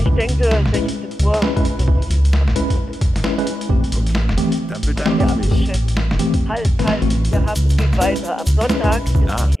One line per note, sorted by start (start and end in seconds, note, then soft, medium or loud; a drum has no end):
0.06 0.16 C#2 medium
0.06 0.15 G#3 medium
0.06 0.15 C#4 medium
0.06 0.15 E4 medium
0.06 0.15 B4 medium
0.06 kick loud
0.20 closed hi-hat medium
0.29 0.67 C#2 medium
0.29 closed hi-hat loud
0.43 closed hi-hat medium
0.51 snare loud
0.66 0.72 G#1 medium
0.66 snare medium
0.74 0.89 G#3 medium
0.74 0.89 C#4 medium
0.74 0.89 E4 medium
0.74 0.89 B4 medium
0.74 closed hi-hat loud
0.88 closed hi-hat medium
1.11 closed hi-hat soft
1.19 1.30 C#2 medium
1.19 closed hi-hat loud
1.34 snare medium
1.34 closed hi-hat medium
1.42 1.52 G#3 medium
1.42 1.52 C#4 medium
1.42 1.52 E4 medium
1.42 1.52 B4 loud
1.42 snare loud
1.56 1.66 G#3 medium
1.56 1.66 C#4 medium
1.56 1.66 E4 medium
1.56 1.66 B4 loud
1.56 kick loud
1.56 closed hi-hat medium
1.65 closed hi-hat loud
1.79 1.85 B1 medium
1.79 closed hi-hat medium
1.88 1.98 C#2 loud
1.88 1.97 G#3 medium
1.88 1.97 C#4 medium
1.88 1.97 E4 medium
1.88 1.97 B4 medium
1.88 kick loud
2.02 closed hi-hat medium
2.10 2.49 C#2 medium
2.10 closed hi-hat loud
2.25 closed hi-hat medium
2.33 snare loud
2.47 2.53 G#1 medium
2.47 snare medium
2.56 2.71 G#3 medium
2.56 2.71 C#4 medium
2.56 2.71 E4 medium
2.56 2.71 B4 medium
2.56 closed hi-hat loud
2.70 kick medium
2.70 closed hi-hat medium
2.93 closed hi-hat soft
3.01 kick loud
3.01 closed hi-hat loud
3.16 3.22 G#1 medium
3.16 snare medium
3.16 closed hi-hat medium
3.24 3.33 G#3 medium
3.24 3.33 C#4 medium
3.24 3.33 E4 medium
3.24 3.33 B4 medium
3.24 snare loud
3.38 3.46 G#3 loud
3.38 3.46 C#4 medium
3.38 3.46 E4 medium
3.38 3.46 B4 loud
3.38 closed hi-hat medium
3.47 closed hi-hat loud
3.61 closed hi-hat medium
3.69 3.80 A1 loud
3.69 3.79 E3 medium
3.69 3.79 A3 medium
3.69 3.79 C4 medium
3.69 3.79 G4 medium
3.69 kick loud
3.84 closed hi-hat medium
3.92 4.31 A1 medium
3.92 closed hi-hat loud
4.07 closed hi-hat medium
4.15 snare loud
4.29 4.35 E1 medium
4.29 snare medium
4.38 4.52 E3 medium
4.38 4.52 A3 medium
4.38 4.52 C4 medium
4.38 4.52 G4 medium
4.38 closed hi-hat loud
4.52 closed hi-hat medium
4.75 closed hi-hat soft
4.83 4.94 A1 medium
4.83 closed hi-hat loud
4.97 snare medium
4.97 closed hi-hat medium
5.06 5.15 E3 medium
5.06 5.15 A3 medium
5.06 5.15 C4 medium
5.06 5.15 G4 loud
5.06 snare loud
5.20 5.29 E3 loud
5.20 5.29 A3 medium
5.20 5.29 C4 medium
5.20 5.29 G4 loud
5.20 kick loud
5.20 closed hi-hat medium
5.28 closed hi-hat loud
5.43 5.49 G1 medium
5.43 closed hi-hat medium
5.51 5.62 A1 loud
5.51 5.61 E3 medium
5.51 5.61 A3 medium
5.51 5.61 C4 medium
5.51 5.61 G4 medium
5.51 kick loud
5.66 closed hi-hat medium
5.74 6.13 A1 medium
5.74 closed hi-hat loud
5.88 closed hi-hat medium
5.97 snare loud
6.11 6.17 E1 medium
6.11 snare medium
6.19 6.34 E3 medium
6.19 6.34 A3 medium
6.19 6.34 C4 medium
6.19 6.34 G4 medium
6.19 closed hi-hat loud
6.34 kick medium
6.34 closed hi-hat medium
6.57 closed hi-hat soft
6.65 kick loud
6.65 closed hi-hat loud
6.79 6.85 A1 medium
6.79 6.88 E3 medium
6.79 6.88 A3 medium
6.79 6.88 C4 medium
6.79 6.88 B4 medium
6.79 snare medium
6.79 closed hi-hat medium
6.88 snare loud
7.02 7.29 A1 loud
7.02 7.07 E3 medium
7.02 7.08 A3 medium
7.02 7.07 C4 medium
7.02 7.07 F#4 medium
7.02 closed hi-hat medium
7.10 closed hi-hat loud
7.25 closed hi-hat medium
7.33 7.44 C#2 loud
7.33 7.43 G#3 medium
7.33 7.43 C#4 medium
7.33 7.43 E4 medium
7.33 7.43 B4 medium
7.33 kick loud
7.33 shaker soft
7.47 closed hi-hat medium
7.47 shaker soft
7.55 7.94 C#2 medium
7.55 closed hi-hat loud
7.55 shaker medium
7.69 closed hi-hat medium
7.69 shaker soft
7.79 snare loud
7.79 shaker soft
7.92 7.99 G#1 medium
7.92 snare medium
7.92 shaker soft
8.01 8.16 G#3 medium
8.01 8.16 C#4 medium
8.01 8.16 E4 medium
8.01 8.16 B4 medium
8.01 closed hi-hat loud
8.01 shaker loud
8.16 closed hi-hat medium
8.16 shaker soft
8.24 shaker soft
8.39 closed hi-hat soft
8.39 shaker soft
8.46 8.57 C#2 medium
8.46 closed hi-hat loud
8.46 shaker medium
8.61 snare medium
8.61 closed hi-hat medium
8.61 shaker soft
8.69 8.79 G#3 medium
8.69 8.79 C#4 medium
8.69 8.79 E4 medium
8.69 8.79 B4 medium
8.69 snare loud
8.69 shaker soft
8.84 8.93 G#3 medium
8.84 8.93 C#4 medium
8.84 8.93 E4 medium
8.84 8.93 B4 loud
8.84 kick loud
8.84 closed hi-hat medium
8.84 shaker soft
8.92 closed hi-hat loud
8.92 shaker loud
9.06 9.13 B1 medium
9.06 closed hi-hat medium
9.06 shaker soft
9.15 9.25 C#2 loud
9.15 9.24 G#3 medium
9.15 9.24 C#4 medium
9.15 9.24 E4 medium
9.15 9.24 B4 medium
9.15 kick loud
9.15 shaker medium
9.29 closed hi-hat medium
9.29 shaker soft
9.38 9.55 C#2 medium
9.38 closed hi-hat loud
9.38 shaker medium
9.52 closed hi-hat medium
9.52 shaker soft